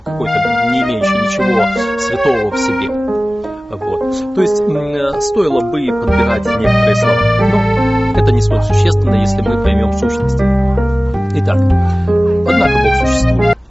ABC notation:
X:1
M:4/4
L:1/8
Q:1/4=160
K:Eb
V:1 name="Accordion"
z f3 e d2 c | f _d d d c B2 z | z8 | z8 |
B c d e2 d2 =A- | =A3 z4 z | z8 | z8 |
z2 f a g e e f |]
V:2 name="Grand piano"
[E,E]2 [B,B]2 [Ee] [G,G]2 [G,G]- | [G,G] [B,B]2 [Gg]2 [Cc]2 [Cc] | [A,A]2 [Ee]2 [Aa] [Cc]2 [A,A]- | [A,A] [Dd]2 [Aa]2 [Ff]2 [B,B] |
[G,G]2 [B,B] [G,G]2 [B,B]2 [G,G]- | [G,G] [Cc]2 [^G^g]2 [Ee] [Aa]2 | [G,G]2 [B,B] [G,G]2 [B,B]2 [G,G]- | [G,G] [B,B]2 [Gg]2 [Cc] [Gg]2 |
[A,A]2 [Cc] [A,A]2 [Cc]2 [A,A] |]
V:3 name="Upright bass" clef=bass
z8 | z8 | z8 | z8 |
E,,3 B,,,3 =A,,,2- | =A,,,3 ^G,,,3 =G,,,2- | G,,,3 D,,3 C,,2- | C,,3 G,,3 F,,2- |
F,,3 C,,3 B,,,2 |]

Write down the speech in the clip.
какой-то не имеющий ничего святого в себе. Вот. То есть э, стоило бы подбирать некоторые слова. Но это не столь существенно, если мы поймем сущность. Итак, однако Бог существует.